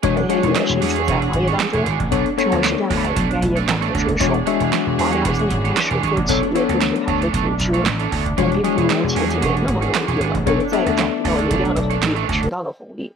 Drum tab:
HH |xxxxx-oxxxxxxxxx|xxxxx-oxxxxxxxxx|xxxxx-oxxxxxxxxx|xxxxxxxxx-xxxxox|
CP |----x-------x---|----x-------x---|----x-------x---|----x-------x---|
SD |----o-------o---|----o-------o---|----o-------o---|----o-------o---|
BD |o-------o-o----o|o-----o-o-o---oo|o-------o-o----o|o-----o-o-o---oo|

HH |xxxxx-oxxxxxxxxx|xxxxx-oxxxxxxxxx|
CP |----x-------x---|----x-------x---|
SD |----o-------o---|----o-------o---|
BD |o-------o-o----o|o-----o-o-o---oo|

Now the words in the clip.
大家也身处在行业当中，身为实战派，应该也感同身受。从2023年开始，做企业、做品牌、做组织，可 能并不如前几年那么容易了。我们再也找不到流量的红利和渠道的红利。